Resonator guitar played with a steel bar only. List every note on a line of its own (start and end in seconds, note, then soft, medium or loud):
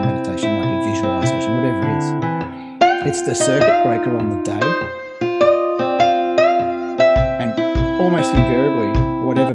2.81 3.42 G5 loud
3.40 3.61 D#5 medium
3.61 4.62 F5 medium
4.61 5.42 C5 medium
5.41 5.80 D#5 medium
5.80 5.95 D5 medium
6.00 6.37 F5 medium
6.38 6.93 F5 medium
7.00 8.13 E5 medium